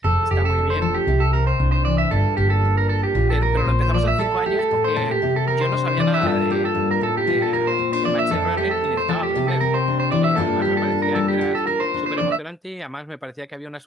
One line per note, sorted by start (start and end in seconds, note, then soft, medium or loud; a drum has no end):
0.04 0.16 F1 medium
0.04 1.08 F2 medium
0.04 0.29 A4 medium
0.04 1.05 A4 medium
0.31 0.98 F1 medium
0.31 1.06 A3 soft
0.31 0.43 G4 medium
0.45 0.69 A4 medium
0.58 1.10 D4 soft
0.70 0.81 C5 medium
0.82 1.05 F3 medium
0.82 0.95 A4 medium
0.94 1.19 G4 medium
1.07 1.52 C2 medium
1.07 1.85 C3 medium
1.07 2.08 G4 medium
1.20 1.32 A4 medium
1.33 2.09 C4 soft
1.33 1.46 A#4 medium
1.47 1.71 C5 medium
1.60 2.04 C2 medium
1.60 2.65 D4 soft
1.72 1.84 C5 medium
1.85 2.08 E3 medium
1.85 1.98 D5 medium
1.98 2.10 E5 medium
2.11 2.23 G1 medium
2.11 3.12 G2 medium
2.11 3.15 F4 medium
2.11 2.36 A4 medium
2.37 3.05 G1 medium
2.37 3.12 A#3 medium
2.37 2.50 G4 medium
2.50 2.75 A4 medium
2.65 3.13 D4 soft
2.77 2.89 A#4 medium
2.89 3.02 A4 medium
3.03 3.28 G4 medium
3.15 3.59 A#1 medium
3.15 4.18 A#2 medium
3.15 4.19 F4 medium
3.30 3.41 A4 medium
3.41 4.16 A#3 soft
3.41 3.55 A#4 medium
3.57 3.80 C5 medium
3.66 4.11 A#1 medium
3.82 3.93 C5 medium
3.93 4.16 F3 medium
3.93 4.06 D5 medium
4.07 4.18 E5 medium
4.18 4.43 A4 medium
4.18 5.19 A4 medium
4.18 muted steel-string acoustic guitar stroke medium
4.46 5.19 A3 medium
4.46 4.58 G4 medium
4.59 4.83 A4 medium
4.71 4.96 A2 medium
4.84 4.95 C5 medium
4.96 5.22 A#2 medium
4.96 5.09 A4 medium
5.11 5.35 G4 medium
5.22 5.99 C3 medium
5.22 6.22 G4 medium
5.36 5.47 A4 medium
5.48 6.22 C4 soft
5.48 5.60 A#4 medium
5.61 5.86 C5 medium
5.72 7.78 D4 medium
5.88 5.99 C5 medium
5.97 6.21 E3 medium
5.97 6.13 D5 medium
6.14 6.25 E5 medium
6.22 6.73 G2 medium
6.22 7.27 F4 medium
6.27 6.50 A4 medium
6.50 7.25 A#3 medium
6.50 6.64 G4 medium
6.65 6.89 A4 medium
6.75 7.01 G2 medium
6.91 7.02 A#4 medium
7.01 7.28 A2 medium
7.01 7.16 A4 medium
7.17 7.41 G4 medium
7.27 8.31 A#2 medium
7.27 8.31 F4 medium
7.42 7.53 A4 medium
7.53 8.28 A#3 medium
7.53 7.67 A#4 medium
7.67 7.92 C5 medium
7.79 7.93 C4 medium
7.93 8.31 D4 medium
7.93 8.05 C5 medium
8.05 8.28 F3 medium
8.05 8.18 D5 medium
8.19 8.30 E5 medium
8.30 9.34 F2 medium
8.30 8.56 A4 medium
8.30 9.32 A4 medium
8.57 9.32 A3 medium
8.57 8.70 G4 medium
8.71 8.95 A4 medium
8.84 muted steel-string acoustic guitar stroke medium
8.97 9.08 C5 medium
9.08 9.31 F3 medium
9.08 9.22 A4 medium
9.23 9.47 G4 medium
9.35 10.12 C3 medium
9.35 10.36 G4 medium
9.48 9.60 A4 medium
9.60 10.35 C4 medium
9.60 9.73 A#4 medium
9.74 9.99 C5 medium
9.88 10.39 D4 medium
10.00 10.11 C5 medium
10.12 10.35 E3 medium
10.12 10.24 D5 medium
10.24 10.36 E5 medium
10.36 11.38 G2 medium
10.36 11.14 G3 medium
10.36 10.64 A#3 medium
10.36 10.92 D4 medium
10.36 11.41 F4 medium
10.36 10.61 A4 medium
10.62 11.39 A#3 medium
10.62 10.76 G4 medium
10.77 11.02 A4 medium
10.92 11.94 D4 medium
11.02 11.14 A#4 medium
11.15 11.38 G3 medium
11.15 11.28 A4 medium
11.28 11.53 G4 medium
11.41 12.40 F4 medium
11.41 muted steel-string acoustic guitar stroke medium
11.55 11.66 A4 medium
11.67 12.40 A#3 medium
11.67 11.80 A#4 medium
11.80 12.05 C5 medium
11.94 12.40 D4 medium
12.06 12.17 C5 medium
12.18 12.40 F3 medium
12.18 12.31 D5 medium
12.32 12.40 E5 medium